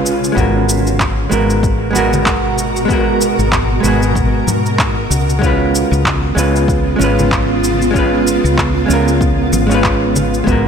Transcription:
Already playing: C#3 G#3 C#4 F4 B4
0.05 B1, shaker
0.24 shaker
0.32 G#3 B3
0.36 G#1 B2 F#4 A#4, kick, shaker
0.69 shaker
0.87 shaker
1.00 kick, clap, shaker
1.29 G#1 G#3 B3 F#4 A#4, high conga, shaker
1.50 shaker
1.63 kick, shaker
1.91 G#3 B3
1.95 F#4 A#4, high conga, shaker
2.13 low conga, shaker
2.26 kick, clap, shaker
2.58 shaker
2.76 shaker
2.85 G#3 B3
2.89 F#4 A#4, kick, shaker
3.21 shaker
3.39 G#1, shaker
3.52 kick, clap, shaker
3.80 G#1 G#3 B3, high conga
3.84 F#4 G#4, shaker
4.02 shaker
4.15 kick, shaker
4.47 G#2, high conga, shaker
4.66 shaker
4.79 kick, clap, shaker
5.10 C#2 C#3 B3 F4, shaker
5.30 shaker
5.39 G#3 C#4, kick
5.43 F4 B4, shaker
5.75 shaker
5.91 C#2, shaker
6.05 kick, clap, shaker
6.35 C#2 G#3 C#4 F4 B4, high conga, shaker
6.56 shaker
6.68 kick, shaker
6.96 G#1 G#3 C#4, high conga
7.01 F4 B4, shaker
7.19 low conga, shaker
7.31 kick, clap, shaker
7.64 shaker
7.82 shaker
7.91 G#3 C#4, kick
7.96 F4 B4, shaker
8.27 shaker
8.44 C#2, shaker
8.58 kick, clap, shaker
8.86 C#2 G#3 C#4, high conga
8.90 F4 A#4, shaker
9.08 shaker
9.21 kick, shaker
9.52 G#1, high conga, shaker
9.67 G#3 C#4
9.71 F4 B4, shaker
9.84 kick, clap, shaker
10.16 low conga, shaker
10.34 shaker
10.44 G#1 B2 G#3 B3 F#4 A#5, kick, shaker
10.49 F#4 A#4

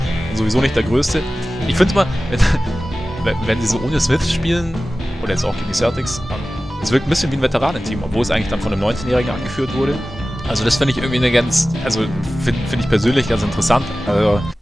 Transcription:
0.04 E1 E2 E3, kick, open hi-hat
0.31 open hi-hat
0.55 D2 D3 D4, snare, open hi-hat
0.82 E1 E2, open hi-hat
1.08 B1 B2 B3, kick, open hi-hat
1.36 snare, open hi-hat
1.60 E1 E2 E3, snare, open hi-hat
1.87 C2 C3 C4, kick, open hi-hat
2.13 E1 E2 B2 E3, kick, crash
2.39 E2 B2 B4, kick, open hi-hat
2.55 A4
2.65 E1 E2 B2 B4, snare, open hi-hat
2.81 B4
2.91 E1 E2 B2 E3 A4, kick, open hi-hat
3.07 B4
3.17 E1 E2 B2 B4, open hi-hat
3.33 A4
3.42 E2 B2 E3 B4, open hi-hat
3.68 B1 E2 B2 B4, snare, open hi-hat
3.95 E2 B2, kick, open hi-hat
4.21 E1 E2 B2 E3, kick, open hi-hat
4.47 E1 E2 B2, kick, open hi-hat
4.74 B1 E2 B2, snare, open hi-hat
4.99 G1 E2 B2 E3, kick, open hi-hat
5.26 E1 E2 B2 G5, open hi-hat
5.36 E5
5.52 B1 E2 B2 E3, open hi-hat
5.78 E1 E2 B2, snare, open hi-hat
6.04 F#1 E2 B2, kick, open hi-hat
6.09 D5
6.30 G1 G2 D3 G3, kick, open hi-hat
6.44 D5
6.56 G2 D3, kick, open hi-hat
6.70 B4
6.82 G1 G2 D3 G4, snare, open hi-hat
7.08 G1 G2 D3 G3, kick, open hi-hat
7.34 G1 G2 D3, open hi-hat
7.60 G2 D3 G3, open hi-hat
7.85 D2 G2 D3, snare, open hi-hat
8.11 G2 D3, kick, open hi-hat
8.37 G1 G2 D3 G3, kick, open hi-hat
8.63 G1 G2 D3 E5, kick, open hi-hat
8.89 D2 G2 D3, snare, open hi-hat
9.15 B1 G2 D3 G3 D5, kick, open hi-hat
9.29 D5
9.41 G1 G2 D3, open hi-hat
9.67 D2 G2 D3 G3, open hi-hat
9.92 G1 G2 D3 D5, snare, open hi-hat
10.07 snare
10.18 B1 G2 D3, kick, open hi-hat
10.44 C2 C3 E3 G3, kick, open hi-hat
10.71 C3 E3, kick, open hi-hat
10.96 C2 C3 E3, snare, open hi-hat
11.22 C2 C3 E3 G3, kick, open hi-hat
11.48 C2 C3 E3, open hi-hat
11.74 C3 E3 G3, open hi-hat
11.99 G2 C3 E3, snare, open hi-hat
12.25 C3 E3, kick, open hi-hat
12.51 C2 C3 E3 G3, kick, open hi-hat
12.77 C2 C3 E3 E5, kick, open hi-hat
13.03 G1 C3 E3, snare, open hi-hat
13.27 E2 C3 E3 G3 D5, kick, open hi-hat
13.42 D5
13.55 C2 C3 E3, open hi-hat
13.80 G1 C3 E3 G3, open hi-hat
14.06 C2 C3 E3 C5, snare, open hi-hat
14.32 E2 C3 E3, kick, open hi-hat

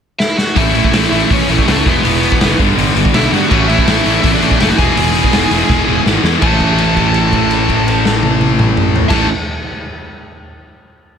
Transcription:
0.19 E4 E5, snare
0.37 F#4 F#5, snare
0.55 A1 A2 E3 A3 C#4 E4 E5, kick, open hi-hat
0.74 A2 E3 A3 C#4 E4, open hi-hat
0.84 kick
0.92 A1 A2 E3 A3 C#4 E4, snare, open hi-hat
1.11 A1 A2 E3 A3 C#4 E4, open hi-hat
1.29 A1 A2 E3 A3 C#4 E4 C#5, kick, open hi-hat
1.48 A1 A2 E3 A3 C#4 E4 A4, open hi-hat
1.58 kick
1.66 C#2 A2 E3 A3 C#4 E4, snare, open hi-hat
1.70 A4
1.85 E1 E2 B2 E3 G#3 B3 E4 B4, kick, open hi-hat
2.03 E1 E2 B2 E3 G#3 B3 E4, open hi-hat
2.22 E2 B2 E3 G#3 B3 E4, open hi-hat
2.32 kick
2.39 F#1 E2 B2 E3 G#3 B3 E4, snare, open hi-hat
2.57 G1 G2 D3 G3 B3 D4, kick, open hi-hat
2.76 G1 G2 D3 G3 B3 D4, open hi-hat
2.94 G1 G2 D3 G3 B3 D4, open hi-hat
3.05 kick
3.13 B1 G2 D3 G3 B3 D4 E4 E5, snare, open hi-hat
3.31 G2 D3 G3 B3 D4 F#4 F#5, open hi-hat
3.49 A1 A2 E3 A3 C#4 E4, kick, crash
3.68 A2 E3 A3 C#4 E4 E5, open hi-hat
3.78 kick
3.86 A1 A2 E3 A3 C#4 E4, snare, open hi-hat
4.05 A1 A2 E3 A3 C#4 E4, open hi-hat
4.21 A1 A2 E3 A3 C#4 E4 E5, kick, open hi-hat
4.31 D4 D5
4.41 A1 A2 E3 A3 C#4 E4, open hi-hat
4.51 kick
4.59 F#1 A2 E3 A3 C#4 E4 E5, snare, open hi-hat
4.68 F#4 F#5
4.77 E1 E2 B2 E3 G#3 B3 E4 G#4 G#5, kick, open hi-hat
4.96 E1 E2 B2 E3 G#3 B3 E4, open hi-hat
5.14 E2 B2 E3 G#3 B3 E4, open hi-hat
5.24 kick
5.32 E1 E2 B2 E3 G#3 B3 E4, snare, open hi-hat
5.50 E1 E2 B2 E3 G#3 B3 E4, open hi-hat
5.68 E1 E2 B2 E3 G#3 B3 E4, kick, snare
5.86 E1 E2 B2 E3 G#3 B3 E4
6.05 G#1 E2 B2 E3 G#3 B3 E4, snare
6.23 E2 B2 E3 G#3 B3 E4, snare
6.40 A1 A2 E3 A3 C#4 E4 A4 A5, kick, crash
6.60 kick, crash
6.78 crash
6.96 kick, crash
7.14 crash
7.32 kick, crash
7.51 crash
7.69 kick, crash
7.88 crash
8.05 snare
8.23 high tom
8.41 high tom
8.59 mid tom
8.77 mid tom
8.96 floor tom
9.09 A1 A2 E3 A3 C#4 E4 A4 A5, kick, snare, crash

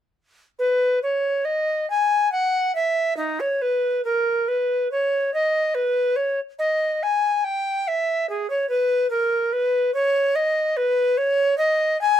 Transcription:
0.59 B4
1.03 C#5
1.45 D#5
1.90 G#5
2.32 F#5
2.75 E5
3.17 D#4
3.40 C#5
3.62 B4
4.05 A#4
4.48 B4
4.91 C#5
5.34 D#5
5.75 B4
6.16 C#5
6.59 D#5
7.03 G#5
7.44 G5
7.88 E5
8.30 G#4
8.50 C#5
8.69 B4
9.10 A#4
9.53 B4
9.94 C#5
10.35 D#5
10.77 B4
11.17 C#5
11.58 D#5
12.01 G#5

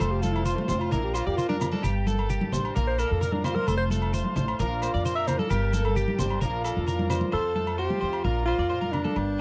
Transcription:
Already playing: F4 F5
0.00 F1 F2 F3 A3 C4 A4 C5 A5, low agogo, shekere
0.12 G4
0.22 A3 F4 A4, high conga, shekere
0.32 E4, low agogo
0.44 G2 F4 C5, shekere
0.56 A3, high conga
0.68 F1 A2 C4 C5, low conga, shekere
0.79 F4, low agogo
0.91 A#1 A#2 F3 A#3 D4 E4 A#4 D5 A#5, shekere
1.04 G4
1.14 A#3 F4 C5, low agogo, shekere
1.27 F2 G4 D5
1.37 C4 F4 C5, shekere
1.49 D4 A#4, high conga
1.60 F3 C4, low conga, low agogo, shekere
1.71 D4 A4, high conga
1.83 G1 G2 G4 G5 A5, low agogo, shekere
2.07 A#3 A4, high conga, shekere
2.19 low agogo
2.30 G4 A4, shekere
2.41 high conga
2.52 A1 G3 D4 C5, low conga, shekere
2.65 low agogo
2.74 A#1 A#2 A#4 D5 F5 A#5, shekere
2.88 C5
2.99 A#3 A4 A#4, low agogo, shekere
3.11 F2 A4
3.21 A2 A#4, shekere
3.32 D4, high conga
3.44 G2 F4 C5, low conga, low agogo, shekere
3.55 A#4, high conga
3.66 F1 F2 A4 C5 A5, low agogo, shekere
3.78 C5
3.90 A3 A4, high conga, shekere
4.02 low agogo
4.13 G2 C5, shekere
4.24 high conga
4.35 A1 A2 C5, low conga, shekere
4.48 low agogo
4.59 A#1 A#2 F3 A#3 D4 F4 A#4 D5 A#5, shekere
4.82 A#3 C5, low agogo, shekere
4.94 F2 D5
5.05 A#2 C5, shekere
5.15 A#4 E5
5.28 A2 C5, low conga, low agogo, shekere
5.39 A4, high conga
5.49 G1 G2 G4 A#4 G5 A5, low agogo, shekere
5.73 A#3 A4, high conga, shekere
5.84 A4, low agogo
5.96 D4 G4, shekere
6.08 high conga
6.19 G1 G3 D4 C5, high conga, low conga, shekere
6.30 low agogo
6.41 A#1 A#2 F3 A#3 D4 F4 A#4 D5 F5 A#5, shekere
6.64 A#3 A4, low agogo, shekere
6.77 F2
6.86 A2 A#4, shekere
6.99 high conga
7.10 G2 C5, low conga, low agogo, shekere
7.21 high conga
7.32 F2 A4 C5 F5 A5, low agogo
7.56 A3 A4, high conga
7.67 low agogo
7.78 C4 G4 C5
7.90 high conga
8.01 F2 F3 C4 C5
8.13 low agogo
8.24 A#1 A#2 F4 A#4 D5 A#5
8.46 A#3 F4 C5, low agogo
8.58 F2 D5
8.70 A#2 C5
8.81 A#4, high conga
8.92 D4, low conga, low agogo
9.04 A4, high conga
9.16 G1 G2 G5 A5, muted clean electric guitar stroke, low agogo

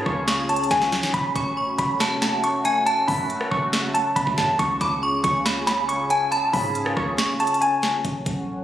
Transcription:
Already playing: C#3 C#4 F4 G#4
0.06 C#2 C#6, kick, cross-stick
0.28 C#6, snare, closed hi-hat
0.49 A5, closed hi-hat
0.56 closed hi-hat
0.64 closed hi-hat
0.71 C#2 G#5, kick, snare, closed hi-hat
0.82 snare
0.92 snare
1.03 B1, snare
1.14 F#1 A3 F#4 B5, kick, closed hi-hat
1.36 A1 B5 C#6, kick, closed hi-hat
1.57 C#6
1.78 F1 B5, kick, closed hi-hat
2.00 A5, snare, closed hi-hat
2.22 A5, snare, closed hi-hat
2.44 C#6, closed hi-hat
2.65 G#5, closed hi-hat
2.86 A5, closed hi-hat
3.08 F#2 B5, kick, open hi-hat
3.30 closed hi-hat
3.41 cross-stick
3.51 F#1 C#6, kick
3.73 snare, closed hi-hat
3.94 A5, closed hi-hat
4.16 F1 B5, kick, closed hi-hat
4.27 F#1, kick
4.38 F#2 A5, kick, snare
4.59 C#2 C#3 C#4 F4 G#4 C#6, kick, closed hi-hat
4.81 C#2 B5 D6, kick, closed hi-hat
5.03 C#6
5.24 C#2 C#6, kick, closed hi-hat
5.45 B5, snare, closed hi-hat
5.67 B5, snare, closed hi-hat
5.89 C#6, closed hi-hat
6.10 G#5 A5, closed hi-hat
6.32 A5 B5, closed hi-hat
6.53 G#2 B5, kick, open hi-hat
6.75 closed hi-hat
6.86 cross-stick
6.97 C#2 C#6, kick, cross-stick
7.18 C#6, snare, closed hi-hat
7.40 A5, closed hi-hat
7.47 closed hi-hat
7.54 closed hi-hat
7.61 G#5, closed hi-hat
7.83 snare
8.05 F#1 F#3 C#4 A4 F#5, kick, closed hi-hat
8.26 A1, kick, closed hi-hat

